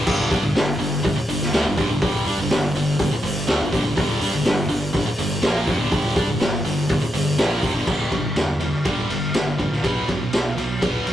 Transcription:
0.06 fingered electric bass G1, distorted electric guitar G2 D3 G3, kick, crash
0.30 fingered electric bass G2, distorted electric guitar G3 D4, kick, open hi-hat
0.43 fingered electric bass G1, distorted electric guitar G2 D3
0.55 fingered electric bass G1, distorted electric guitar G2 D3, snare, open hi-hat
0.79 fingered electric bass G1, distorted electric guitar G2 D3, open hi-hat
1.03 fingered electric bass G1, distorted electric guitar G2 D3, kick, open hi-hat
1.16 muted distorted electric guitar stroke, muted fingered electric bass stroke
1.28 fingered electric bass G1, distorted electric guitar G2 D3, open hi-hat
1.42 snare
1.52 fingered electric bass D2, distorted electric guitar D3 A3, snare, open hi-hat
1.65 fingered electric bass G1, distorted electric guitar G2 D3
1.77 fingered electric bass G1, distorted electric guitar G2 D3, kick, open hi-hat
1.89 fingered electric bass G1, distorted electric guitar G2 D3
2.02 fingered electric bass G1, distorted electric guitar G2 D3 G3, kick, open hi-hat
2.26 fingered electric bass G2, distorted electric guitar G3 D4, open hi-hat
2.38 fingered electric bass G1, distorted electric guitar G2 D3
2.50 fingered electric bass G1, distorted electric guitar G2 D3, snare, open hi-hat
2.74 fingered electric bass G1, distorted electric guitar G2 D3, open hi-hat
2.99 fingered electric bass G1, distorted electric guitar G2 D3, kick, open hi-hat
3.11 muted fingered electric bass stroke, muted distorted electric guitar stroke
3.23 fingered electric bass G1, distorted electric guitar G2 D3, open hi-hat
3.47 fingered electric bass D2, distorted electric guitar D3 A3, snare, open hi-hat
3.60 fingered electric bass G1, distorted electric guitar G2 D3
3.72 fingered electric bass G1, distorted electric guitar G2 D3, kick, open hi-hat
3.84 fingered electric bass G1, distorted electric guitar G2 D3
3.96 fingered electric bass G1, distorted electric guitar G2 D3 G3, kick, open hi-hat
4.21 fingered electric bass G2, distorted electric guitar G3 D4, open hi-hat
4.33 fingered electric bass G1, distorted electric guitar G2 D3
4.45 fingered electric bass G1, distorted electric guitar G2 D3, snare, open hi-hat
4.69 fingered electric bass G1, distorted electric guitar G2 D3, open hi-hat
4.93 fingered electric bass G1, distorted electric guitar G2 D3, kick, open hi-hat
5.06 muted distorted electric guitar stroke, muted fingered electric bass stroke
5.18 fingered electric bass G1, distorted electric guitar G2 D3, open hi-hat
5.42 fingered electric bass A#1, distorted electric guitar A#2 F3 A#3, snare, open hi-hat
5.67 fingered electric bass F1, distorted electric guitar F2 C3, kick, open hi-hat
5.79 fingered electric bass G1, distorted electric guitar G2 D3
5.91 fingered electric bass G1, distorted electric guitar G2 D3 G3, kick, open hi-hat
6.16 fingered electric bass G2, distorted electric guitar G3 D4, kick, open hi-hat
6.27 fingered electric bass G1, distorted electric guitar G2 D3
6.40 fingered electric bass G1, distorted electric guitar G2 D3, snare, open hi-hat
6.64 fingered electric bass G1, distorted electric guitar G2 D3, open hi-hat
6.89 fingered electric bass G1, distorted electric guitar G2 D3, kick, open hi-hat
7.01 muted fingered electric bass stroke, muted distorted electric guitar stroke
7.13 fingered electric bass G1, distorted electric guitar G2 D3, open hi-hat
7.38 fingered electric bass A#1, distorted electric guitar A#2 F3 A#3, snare, open hi-hat
7.62 fingered electric bass F1, distorted electric guitar F2 C3, kick, open hi-hat
7.74 fingered electric bass G1, distorted electric guitar G2 D3
7.87 fingered electric bass G1, distorted electric guitar G2 D3 G3, kick, crash
8.12 fingered electric bass B1, distorted electric guitar G2 D3, kick, ride
8.36 fingered electric bass E2, distorted electric guitar G2 D3, snare, ride
8.60 distorted electric guitar G2 D3, ride
8.85 fingered electric bass G1, distorted electric guitar G2 D3 G3, kick, ride
9.10 fingered electric bass G1, distorted electric guitar G2 D3, ride
9.34 fingered electric bass G1, distorted electric guitar G2 D3, snare, ride
9.59 fingered electric bass A1, distorted electric guitar G2 D3, kick, ride
9.72 snare
9.84 fingered electric bass B1, distorted electric guitar B2 F#3 B3, kick, ride
10.09 fingered electric bass B1, distorted electric guitar B2 F#3, kick, ride
10.33 fingered electric bass B1, distorted electric guitar B2 F#3, snare, ride
10.57 fingered electric bass B1, distorted electric guitar B2 F#3, ride
10.82 fingered electric bass B1, distorted electric guitar B2 F#3 B3, kick, ride
11.06 fingered electric bass B1, distorted electric guitar B2 F#3, ride

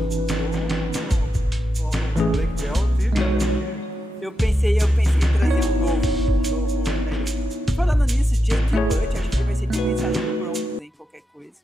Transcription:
Already playing: upright bass G#1, tine electric piano E3 C#4 D#4 B4
0.11 shaker
0.28 snare, closed hi-hat, shaker
0.52 snare, shaker
0.70 snare, closed hi-hat
0.93 snare, closed hi-hat, shaker
1.11 upright bass A1, kick, closed hi-hat, shaker
1.34 kick, shaker
1.52 closed hi-hat
1.75 shaker
1.92 snare, closed hi-hat, shaker
2.16 tine electric piano E3 A3 C#4, shaker
2.20 tine electric piano G#4
2.34 upright bass E1, kick, closed hi-hat
2.58 snare, shaker
2.75 upright bass B1, closed hi-hat, shaker
3.00 shaker
3.12 tine electric piano G#3 D#4, closed hi-hat
3.17 tine electric piano F#4 C#5, snare
3.40 snare, closed hi-hat, shaker
4.39 upright bass C#2, kick, closed hi-hat, shaker
4.79 snare, closed hi-hat, shaker
5.04 snare, shaker
5.21 snare, closed hi-hat, shaker
5.42 tine electric piano B3 D#4
5.48 tine electric piano E4 C#5
5.62 upright bass G#1, closed hi-hat, shaker
5.87 snare, shaker
6.03 kick, open hi-hat, shaker
6.28 kick
6.44 closed hi-hat, shaker
6.69 shaker
6.85 snare, closed hi-hat, shaker
7.12 snare
7.27 closed hi-hat, shaker
7.51 shaker
7.68 upright bass A1, kick, closed hi-hat, shaker
7.92 kick
8.08 closed hi-hat, shaker
8.34 shaker
8.50 snare, closed hi-hat, shaker
8.73 tine electric piano A3 E4 G#4
8.77 tine electric piano C#5
8.91 upright bass E1, kick, closed hi-hat, shaker
9.15 snare, shaker
9.32 upright bass B1, closed hi-hat, shaker
9.70 tine electric piano A3 D#4, closed hi-hat, shaker
9.76 tine electric piano F#4 B4
9.97 snare, shaker
10.13 snare, closed hi-hat, shaker
10.55 closed hi-hat, shaker

